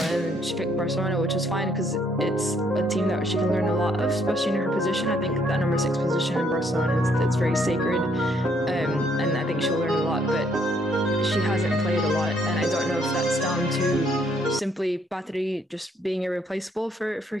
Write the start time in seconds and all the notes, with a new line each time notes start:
0.01 snare
0.09 C#3 G#3 C#4 F4 G#4 C5
0.49 A#4
0.62 C5
0.88 C#5
1.27 C#5
1.53 G#4
1.92 A#4
2.18 G#2 D#4 F#4 G#4 C5
2.57 A#4
2.70 C5
2.96 D#5
3.36 D#5
3.49 D#4 F#4 G#4 D#5
3.62 G#4
3.75 C5
4.01 D#5
4.27 C#3 G#3 C#4 F4 G#4 C5 C#5
4.66 A#4
4.79 C5
5.05 C#5
5.44 C#5
5.70 G#4
5.83 C#4 F4 G#4 C5
6.09 A#4
6.35 B2 F#3 B3 D#4 F#4 A#4 B4
6.75 A#4
6.88 C#5
7.14 B4
7.53 D#5
7.66 B3 D#4 F#4 A#4
7.79 C#5
7.92 B4
8.18 A#4
8.44 C#3 G#3 C4 C#4 F4 G#4 C5
8.84 A#4
8.97 C5
9.23 C#5
9.62 C#5
9.88 G#4
10.27 A#4
10.53 G#2 C4 D#4 F#4 G#4 C5
10.92 A#4
11.05 C5
11.31 D#5
11.71 D#5
11.97 G#4
12.10 C5
12.36 D#5
12.61 C#3 G#3 C4 C#4 F4 G#4 C5
13.01 A#4
13.14 C5
13.40 C#5
13.79 C#5
13.92 C4 C#4 F4 G#4
14.05 G#4
14.44 A#4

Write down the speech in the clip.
And she picked Barcelona, which was fine because it's a team that she can learn a lot of, especially in her position. I think that number six position in Barcelona is it's very sacred. Um, and I think she'll learn a lot, but she hasn't played a lot. And I don't know if that's down to simply Patri just being irreplaceable for, for